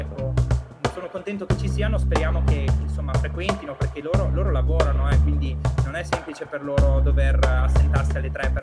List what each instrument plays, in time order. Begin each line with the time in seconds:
Already playing: upright bass D2
0.06 cajon slap
0.18 upright bass B1, cajon slap
0.37 cajon bass
0.51 cajon bass
0.71 cajon slap
0.85 cajon slap
1.02 cajon slap
1.17 cajon slap
1.36 cajon slap
1.50 upright bass C2, cajon bass
1.69 cajon slap
1.83 cajon slap
2.03 cajon slap
2.16 cajon slap
2.34 cajon slap
2.48 upright bass D2, cajon bass
2.68 cajon bass
2.81 cajon slap
3.02 cajon slap
3.14 cajon bass
3.34 cajon slap
3.49 cajon slap
3.66 cajon slap
3.81 cajon bass, cajon slap
4.00 cajon slap
4.14 upright bass C2, cajon bass
4.47 cajon slap
4.67 cajon slap
4.80 cajon slap
4.99 cajon slap
5.12 upright bass D2, cajon bass
5.33 cajon slap
5.45 cajon slap
5.65 cajon bass
5.78 cajon bass
5.99 cajon slap
6.13 cajon slap
6.30 cajon slap
6.45 cajon slap
6.64 cajon slap
6.78 upright bass C2, cajon bass
6.96 cajon slap
6.98 cajon slap
7.11 cajon slap
7.30 cajon slap
7.43 cajon slap
7.62 cajon slap
7.76 upright bass D2, cajon bass
7.96 cajon bass
8.09 cajon slap
8.43 upright bass C2, cajon slap